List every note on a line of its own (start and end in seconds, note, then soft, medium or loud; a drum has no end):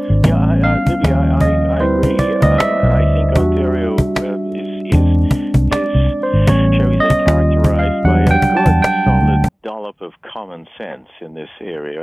0.00 0.20 G#3 medium
0.00 0.20 C4 medium
0.00 0.21 D4 medium
0.00 0.26 C5 medium
0.00 0.33 D5 medium
0.10 0.22 G#1 medium
0.24 0.75 A1 loud
0.24 0.98 G3 medium
0.24 0.98 B3 soft
0.24 0.99 C#4 medium
0.24 cajon bass loud
0.63 1.44 F5 loud
0.63 cajon slap soft
0.86 muted fingered electric bass stroke soft
0.86 cajon bass medium
1.03 1.81 D#2 loud
1.03 1.76 F3 medium
1.03 1.77 G3 soft
1.03 1.77 C#4 medium
1.03 cajon slap loud
1.40 1.81 D#5 medium
1.40 cajon bass medium
1.79 2.12 D2 loud
1.79 3.32 G3 medium
1.79 3.32 C4 soft
1.79 3.32 E4 medium
1.79 3.32 B4 medium
1.79 2.20 C5 medium
1.79 cajon slap soft
2.03 cajon bass medium
2.03 cajon slap soft
2.19 2.43 D5 medium
2.19 cajon bass medium
2.42 2.55 D2 medium
2.42 2.58 D#5 loud
2.42 cajon bass medium
2.58 4.49 E5 loud
2.58 cajon slap loud
2.83 2.98 B1 medium
2.97 3.36 D2 loud
2.97 cajon slap soft
3.36 3.86 E2 loud
3.36 3.91 G3 medium
3.36 3.91 D4 medium
3.36 3.91 F#4 medium
3.36 cajon bass loud
3.75 cajon slap soft
3.98 muted fingered electric bass stroke soft
3.98 cajon bass medium
4.16 cajon slap loud
4.52 cajon slap soft
4.92 5.24 E2 loud
4.92 6.05 G#3 medium
4.92 6.05 C4 medium
4.92 6.05 D4 medium
4.92 cajon bass medium
5.18 cajon slap soft
5.31 cajon bass medium
5.54 5.67 C2 medium
5.54 cajon bass medium
5.71 6.19 D5 medium
5.71 cajon slap loud
5.95 6.06 C2 medium
6.09 cajon slap soft
6.23 6.49 C5 medium
6.34 6.45 G#1 medium
6.47 6.98 A1 loud
6.47 7.22 G3 medium
6.47 7.22 B3 soft
6.47 7.22 C#4 medium
6.47 7.02 C#5 medium
6.47 cajon bass loud
6.87 cajon slap soft
7.00 7.80 D#5 loud
7.10 muted fingered electric bass stroke soft
7.10 cajon bass medium
7.10 cajon slap soft
7.26 7.89 D#2 loud
7.26 8.00 G3 medium
7.26 8.00 C#4 soft
7.26 8.00 F4 medium
7.26 cajon slap loud
7.64 cajon bass medium
7.64 cajon slap soft
7.79 8.02 F5 medium
8.03 8.35 E2 medium
8.03 9.17 F#3 medium
8.03 9.17 G3 medium
8.03 9.17 D4 medium
8.03 8.31 F#5 medium
8.03 cajon slap soft
8.27 8.42 G5 loud
8.27 cajon bass medium
8.27 cajon slap soft
8.42 cajon bass medium
8.57 8.83 A5 loud
8.66 8.79 E2 medium
8.66 cajon bass medium
8.82 9.49 G5 loud
8.82 cajon slap loud
9.06 9.18 C2 medium
9.21 9.49 D2 loud
9.21 cajon slap soft
9.44 cajon bass medium